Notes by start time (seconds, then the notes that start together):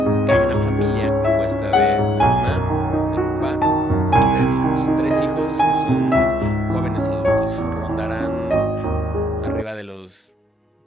Already playing: C#2 G#2 G#3 C4 D#4 D#5 F#5
0.06 G#2
0.29 C#2 C#5
0.54 G#2
0.79 G#3
1.03 C#4
1.25 E4 E5
1.51 C#4
1.73 G#3 F#5
1.99 G#2
2.20 B1 G#5
2.47 F#2
2.70 D#3
2.93 D#4
3.17 F#4
3.40 D#4
3.62 D#3 A5
3.90 F#2
4.12 C2 G#5
4.39 C3
4.64 D#3
4.88 D#4
5.11 G#4 D#5
5.37 D#4
5.59 D#3 G#5
5.89 C3
6.12 C#2 E5
6.41 G#2
6.70 E3
6.98 C#4
7.25 A1 C#5
7.58 E2
7.89 E3
8.20 C#4
8.51 G#1 D#5
8.84 D#2
9.14 G#3
9.47 C#4